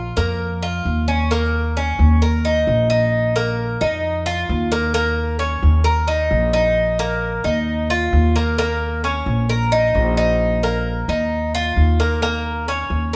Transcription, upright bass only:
0.00 0.11 A#1 loud
0.17 0.82 F2 medium
0.85 1.93 D#2 medium
1.99 2.63 D#2 medium
2.67 3.75 A#1 loud
3.81 4.45 F2 medium
4.49 5.57 D#2 loud
5.63 6.27 D#2 medium
6.31 7.38 A#1 medium
7.44 8.09 D#2 medium
8.13 9.20 D#2 loud
9.26 9.91 A#1 medium
9.95 11.02 A#1 loud
11.08 11.73 D#2 medium
11.76 12.84 D#2 medium
12.90 13.15 D#2 medium

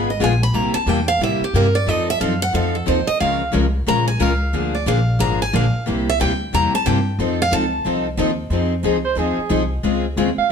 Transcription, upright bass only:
0.00 0.20 G#1 medium
0.20 0.53 A#1 medium
0.54 0.74 C2 medium
0.75 muted upright bass stroke soft
0.86 1.19 E2 loud
1.20 1.40 A2 medium
1.41 muted upright bass stroke soft
1.54 1.86 G2 medium
1.87 2.20 F2 medium
2.20 2.53 F#2 medium
2.54 2.86 F2 medium
2.88 3.07 D#2 medium
3.08 muted upright bass stroke soft
3.21 3.53 C#2 medium
3.54 3.86 C2 medium
3.87 4.19 A#1 medium
4.20 4.52 C#2 medium
4.53 4.86 D2 medium
4.86 5.19 A#1 medium
5.20 5.52 G#1 medium
5.53 5.72 A#1 medium
5.74 muted upright bass stroke soft
5.87 6.19 C2 medium
6.21 6.52 D2 loud
6.54 6.72 E2 medium
6.74 muted upright bass stroke soft
6.87 7.18 G2 medium
7.19 7.51 F2 loud
7.52 7.84 C#2 loud
7.85 8.17 C2 medium
8.17 8.49 D#2 loud
8.50 8.83 F2 medium
8.83 9.15 C#2 medium
9.16 9.36 D#2 medium
9.38 muted upright bass stroke soft
9.50 9.83 C2 loud
9.84 10.16 C#2 medium
10.17 10.36 D#2 medium
10.37 muted upright bass stroke soft

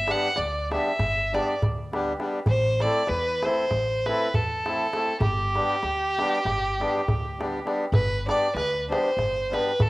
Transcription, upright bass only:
0.00 0.11 G1 medium
0.38 0.75 D2 medium
0.99 1.37 G1 medium
1.62 2.13 D2 medium
2.47 2.85 A1 loud
3.09 3.47 E2 medium
3.72 4.10 A1 medium
4.34 4.86 E2 medium
5.20 5.58 G1 medium
5.83 6.20 D2 medium
6.45 6.83 G1 medium
7.08 7.59 D2 medium
7.92 8.30 G1 medium
8.55 8.92 D2 medium
9.17 9.54 G1 medium
9.79 9.89 D2 medium

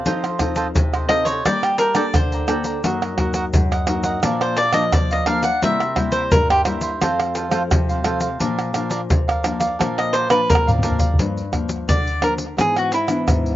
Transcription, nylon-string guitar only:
0.06 0.72 F3 medium
0.06 0.26 C4 medium
0.06 0.26 D#4 medium
0.06 0.27 A4 medium
0.39 1.04 C4 medium
0.39 1.04 D#4 medium
0.39 1.04 A4 medium
0.75 1.41 C3 medium
1.08 1.30 C4 medium
1.08 1.30 D#4 medium
1.08 1.30 A4 medium
1.45 2.11 G3 medium
1.45 1.91 A#3 medium
1.45 1.92 D4 medium
1.95 2.42 A#3 medium
1.95 2.43 D4 medium
1.95 2.43 A4 medium
2.14 2.80 D3 medium
2.47 2.80 A#3 medium
2.47 2.80 D4 medium
2.47 2.81 A4 medium
2.84 3.50 F#2 medium
2.84 3.13 F#3 medium
2.84 3.13 A#3 soft
2.84 3.13 D#4 medium
3.17 3.63 F#3 medium
3.17 3.63 A#3 medium
3.17 3.63 D#4 medium
3.54 4.19 F#2 medium
3.87 4.17 F#3 medium
3.87 4.17 A#3 medium
3.87 4.17 D#4 medium
4.22 4.89 A#2 medium
4.22 4.55 F3 medium
4.22 4.56 A#3 medium
4.22 4.56 D4 medium
4.73 4.91 F3 medium
4.73 5.21 A#3 medium
4.73 5.21 D4 medium
4.92 5.25 F3 medium
5.26 5.49 F3 medium
5.26 5.49 A#3 medium
5.26 5.49 D4 medium
5.62 6.28 C3 medium
5.62 5.82 G3 medium
5.62 5.83 A#3 medium
5.62 5.83 E4 medium
5.95 6.41 G3 medium
5.95 6.41 A#3 medium
5.95 6.41 E4 medium
6.32 6.98 G2 medium
6.66 6.95 G3 medium
6.66 6.95 A#3 medium
6.66 6.96 E4 medium
7.01 7.67 F2 medium
7.01 7.48 F3 medium
7.01 7.48 A3 medium
7.01 7.48 C4 medium
7.51 7.99 F3 medium
7.51 7.99 A3 medium
7.51 7.99 C4 medium
7.71 8.37 C3 medium
8.04 8.27 F3 medium
8.04 8.27 A3 medium
8.04 8.28 C4 medium
8.41 9.07 A#2 medium
8.41 8.70 F3 medium
8.41 8.70 A#3 medium
8.41 8.70 D4 medium
8.74 9.20 F3 medium
8.74 9.20 A#3 medium
8.74 9.20 D4 medium
9.10 9.76 F2 medium
9.44 9.65 F3 medium
9.44 9.65 A#3 medium
9.44 9.65 D4 medium
9.79 10.45 A#2 medium
9.79 10.26 F3 medium
9.79 10.26 A#3 medium
9.79 10.26 D4 medium
10.29 10.77 F3 medium
10.29 10.77 A#3 medium
10.29 10.78 D4 medium
10.50 11.16 F2 medium
10.83 11.06 F3 medium
10.83 11.06 A#3 medium
10.83 11.06 D4 medium
11.19 11.85 G2 medium
11.19 11.39 F3 soft
11.19 11.40 A#3 medium
11.19 11.40 D4 medium
11.52 11.98 F3 medium
11.52 11.98 A#3 medium
11.52 11.98 D4 medium
11.88 12.54 D3 medium
12.21 12.43 F3 medium
12.21 12.43 A#3 soft
12.21 12.43 D4 medium
12.57 13.24 G#2 medium
12.57 12.90 E3 medium
12.57 12.91 B3 medium
12.57 12.91 D4 medium
13.08 13.55 E3 medium
13.08 13.55 B3 medium
13.08 13.55 D4 medium
13.28 13.55 G#2 medium

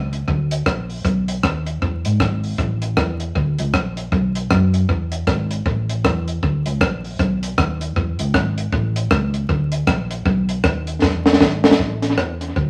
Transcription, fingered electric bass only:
0.00 0.22 C#2 medium
0.28 0.61 D2 medium
0.66 0.99 A#1 medium
1.05 1.38 B1 loud
1.44 1.76 D#2 medium
1.82 2.02 E2 loud
2.06 2.18 G#2 medium
2.20 2.53 G#1 loud
2.59 2.97 A1 loud
2.97 3.30 E2 medium
3.36 3.56 D2 loud
3.60 3.72 C#2 loud
3.74 4.06 A#1 loud
4.12 4.45 B1 loud
4.51 4.83 F#2 medium
4.89 5.22 E2 loud
5.27 5.60 G#1 loud
5.66 6.05 A1 loud
6.05 6.37 E2 medium
6.43 6.63 D2 medium
6.66 6.79 C#2 medium
6.81 7.14 A#1 medium
7.20 7.52 B1 loud
7.58 7.90 D#2 loud
7.96 8.16 E2 loud
8.19 8.32 C#2 medium
8.34 8.67 G#1 medium
8.73 9.05 A1 loud
9.11 9.44 C#2 loud
9.49 9.82 D2 loud
9.87 10.20 A#1 loud
10.26 10.58 B1 loud
10.64 10.97 D#2 medium
11.03 11.35 E2 loud
11.41 11.73 G#1 loud
11.79 12.18 A1 loud
12.18 12.50 E2 medium
12.57 12.70 D2 medium

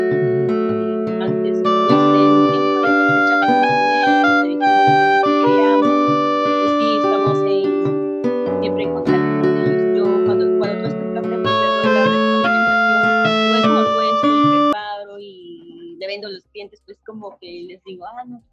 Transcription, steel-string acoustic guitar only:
0.00 1.06 F#3 medium
0.00 0.47 A3 medium
0.00 1.88 F#4 medium
0.11 0.66 D3 medium
0.49 1.63 A3 medium
0.69 1.25 A2 medium
1.07 1.89 F#3 medium
1.27 1.84 D3 medium
1.65 1.88 A3 soft
1.88 2.44 G2 medium
1.88 2.47 D3 medium
1.88 3.48 B3 medium
1.88 2.86 D4 medium
1.88 4.66 G4 medium
2.48 3.04 D3 medium
2.87 4.06 D4 medium
3.08 3.64 D3 medium
3.48 5.84 B3 medium
3.69 4.24 D3 medium
4.07 5.25 D4 soft
4.27 4.83 G2 medium
4.67 6.65 G4 medium
4.87 5.43 D3 medium
5.26 6.45 D4 medium
5.46 6.02 D3 medium
5.85 6.64 B3 medium
6.08 6.63 D3 medium
6.45 7.63 D4 medium
6.66 7.22 G2 medium
7.04 9.03 G4 medium
7.26 7.82 D3 medium
7.64 9.03 D4 medium
7.85 8.41 D3 medium
8.24 9.03 B3 medium
8.46 8.83 F#2 medium
8.84 9.05 E2 medium
9.05 9.61 D2 medium
9.05 9.65 D3 medium
9.05 10.62 F#3 medium
9.05 10.04 A3 medium
9.05 9.42 F#4 medium
9.43 11.42 F#4 medium
9.66 10.21 D3 medium
10.05 11.22 A3 medium
10.26 10.81 A2 medium
10.63 11.45 F#3 medium
10.85 11.40 D3 medium
11.24 11.82 A3 medium
11.44 12.00 A2 medium
11.83 12.42 A3 medium
12.05 12.60 E3 medium
12.44 13.02 A3 medium
12.67 13.20 E2 medium
13.03 13.62 A3 medium
13.25 13.79 E3 medium
13.64 13.82 A3 medium
13.85 14.39 G2 medium
14.23 14.73 D4 medium
14.43 14.73 D3 medium

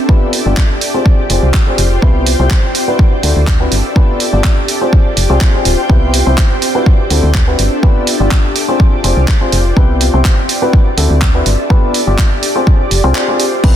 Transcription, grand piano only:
0.09 0.33 B3 medium
0.09 0.33 D4 medium
0.09 0.33 F4 medium
0.09 0.33 G4 medium
0.09 0.33 B4 medium
0.46 0.60 B3 medium
0.46 0.60 D4 medium
0.46 0.60 F4 medium
0.46 0.60 G4 medium
0.46 0.60 D5 medium
0.94 1.18 C4 medium
0.94 1.18 D4 medium
0.94 1.18 F4 medium
0.94 1.18 G#4 medium
0.94 1.18 C5 medium
1.30 1.45 C4 medium
1.30 1.45 D4 medium
1.30 1.45 F4 medium
1.30 1.45 G#4 medium
1.30 1.45 C5 medium
1.67 1.81 C4 medium
1.67 1.81 D4 medium
1.67 1.81 F4 medium
1.67 1.81 G#4 medium
1.67 1.81 C5 medium
2.02 2.26 B3 medium
2.02 2.26 C4 medium
2.02 2.26 E4 medium
2.02 2.26 G4 medium
2.02 2.26 B4 loud
2.39 2.54 B3 medium
2.39 2.54 C4 medium
2.39 2.54 E4 medium
2.39 2.54 G4 medium
2.39 2.54 C5 medium
2.88 3.12 C4 medium
2.88 3.12 D4 medium
2.88 3.12 E4 medium
2.88 3.12 F#4 medium
2.88 3.12 B4 medium
3.23 3.39 C4 medium
3.23 3.39 D4 medium
3.23 3.39 E4 medium
3.23 3.39 F#4 medium
3.23 3.39 A4 medium
3.60 3.70 C4 medium
3.60 3.70 D4 medium
3.60 3.70 E4 medium
3.60 3.70 F#4 medium
3.60 3.70 B4 medium
3.96 4.20 B3 medium
3.96 4.20 D4 medium
3.96 4.20 F4 medium
3.96 4.20 G4 medium
3.96 4.20 B4 medium
4.33 4.47 B3 medium
4.33 4.47 D4 medium
4.33 4.47 F4 medium
4.33 4.47 G4 medium
4.33 4.47 D5 medium
4.81 5.05 C4 medium
4.81 5.05 D4 medium
4.81 5.05 F4 medium
4.81 5.05 G#4 medium
4.81 5.05 C5 medium
5.30 5.50 C4 medium
5.30 5.50 D4 medium
5.30 5.50 F4 medium
5.30 5.50 G#4 medium
5.30 5.50 C5 loud
5.54 5.68 C4 medium
5.54 5.68 D4 medium
5.54 5.68 F4 medium
5.54 5.68 G#4 medium
5.54 5.68 C5 medium
5.89 6.13 B3 medium
5.89 6.13 C4 medium
5.89 6.13 E4 medium
5.89 6.13 G4 medium
5.89 6.13 B4 loud
6.26 6.41 B3 medium
6.26 6.41 C4 medium
6.26 6.41 E4 medium
6.26 6.41 G4 medium
6.26 6.41 C5 medium
6.75 6.99 C4 medium
6.75 6.99 D4 medium
6.75 6.99 E4 medium
6.75 6.99 F#4 medium
6.75 6.99 B4 medium
7.10 7.26 C4 medium
7.10 7.26 D4 medium
7.10 7.26 E4 medium
7.10 7.26 F#4 medium
7.10 7.26 A4 medium
7.47 7.57 C4 medium
7.47 7.58 D4 medium
7.47 7.58 E4 medium
7.47 7.57 F#4 medium
7.47 7.58 B4 medium
7.83 8.07 B3 medium
7.83 8.07 D4 medium
7.83 8.07 F4 medium
7.83 8.07 G4 medium
7.83 8.07 B4 loud
8.20 8.35 B3 medium
8.20 8.35 D4 medium
8.20 8.34 F4 medium
8.20 8.35 G4 medium
8.20 8.35 D5 medium
8.68 8.92 C4 medium
8.68 8.92 D4 medium
8.68 8.92 F4 medium
8.68 8.92 G#4 medium
8.68 8.92 C5 medium
9.04 9.20 C4 medium
9.04 9.20 D4 medium
9.04 9.20 F4 medium
9.04 9.20 G#4 medium
9.04 9.20 C5 medium
9.41 9.55 C4 medium
9.41 9.55 D4 medium
9.41 9.55 F4 medium
9.41 9.55 G#4 medium
9.41 9.55 C5 medium
9.77 10.01 B3 medium
9.77 10.01 C4 medium
9.77 10.01 E4 medium
9.77 10.01 G4 medium
9.77 10.01 B4 loud
10.14 10.28 B3 medium
10.14 10.28 C4 medium
10.14 10.28 E4 medium
10.14 10.28 G4 medium
10.14 10.28 C5 medium
10.62 10.86 C4 medium
10.62 10.86 D4 medium
10.62 10.86 E4 medium
10.62 10.86 F#4 medium
10.62 10.86 B4 medium
10.98 11.13 C4 medium
10.98 11.13 D4 medium
10.98 11.13 E4 medium
10.98 11.13 F#4 medium
10.98 11.13 A4 medium
11.35 11.45 C4 medium
11.35 11.45 D4 medium
11.35 11.45 E4 medium
11.35 11.45 F#4 medium
11.35 11.45 B4 medium
11.70 11.94 B3 medium
11.70 11.94 D4 medium
11.70 11.94 F4 medium
11.70 11.94 G4 medium
11.70 11.94 B4 loud
12.07 12.22 B3 medium
12.07 12.22 D4 medium
12.07 12.22 F4 medium
12.07 12.22 G4 medium
12.07 12.22 D5 medium
12.55 12.80 C4 medium
12.55 12.80 D4 medium
12.55 12.80 F4 medium
12.55 12.80 G#4 medium
12.55 12.80 C5 medium
13.04 13.24 C4 loud
13.04 13.24 D4 medium
13.04 13.24 F4 medium
13.04 13.24 G#4 medium
13.04 13.24 C5 loud
13.28 13.43 C4 medium
13.28 13.43 D4 medium
13.28 13.43 F4 medium
13.28 13.43 G#4 medium
13.28 13.43 C5 loud
13.64 13.76 B3 medium
13.64 13.76 C4 medium
13.64 13.76 E4 medium
13.64 13.76 G4 medium
13.64 13.76 B4 medium

